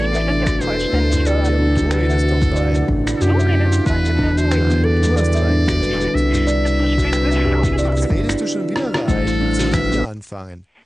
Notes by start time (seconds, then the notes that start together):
Already playing: A1 C3 E3 A3 E4 A4 D5
0.14 E5, shaker
0.29 D4
0.46 F#4, finger snap, kick, shaker
0.60 E1 B4 C5, shaker
0.79 B4, shaker
0.93 D2 D4
1.12 E4, udu, shaker
1.26 C3 D3 A3 D4 A4 D5 F#5, shaker
1.44 E4, shaker
1.59 D4
1.77 F#4, kick, shaker
1.91 A4 B4, finger snap, shaker
2.10 E5, shaker
2.24 F#4
2.42 E4, kick, udu, shaker
2.56 D5, shaker
2.74 E4, shaker
2.88 A1 D4, kick, udu
3.07 E4, finger snap, shaker
3.16 A4
3.21 F#2 F#4 G4, shaker
3.39 E5, shaker
3.53 E4
3.72 E4, shaker
3.85 E2 B2 D3 G3 E4 B4, kick, shaker
4.04 E4, shaker
4.18 D4, kick
4.37 F#4 C5, shaker
4.51 B4, finger snap, shaker
4.70 B3, shaker
4.84 A4 D5
5.02 E4, udu, shaker
5.16 D5, shaker
5.35 E5, shaker
5.49 D4
5.68 F#4, finger snap, kick, shaker
5.82 E1 B4, shaker
6.00 B4, shaker
6.14 C2 D4 E5
6.32 E4, udu, shaker
6.47 C4 D5, shaker
6.66 E4, shaker
6.79 D4
6.98 F#4, kick, shaker
7.13 B4, finger snap, shaker
7.31 E5, shaker
7.45 G4, udu
7.63 E4, kick, udu, shaker
7.78 D5, shaker
7.97 E4, shaker
8.10 G1 D4, kick, udu
8.29 E4, finger snap, shaker
8.76 cross-stick
8.94 cross-stick
9.06 A1 C3 E3 G3 A3 D4 E4 A4 C5, kick, shaker
9.27 E4, open hi-hat, shaker
9.41 D4
9.59 F#4, open hi-hat, shaker
9.73 B4 E5, finger snap, kick, shaker
9.92 B3, shaker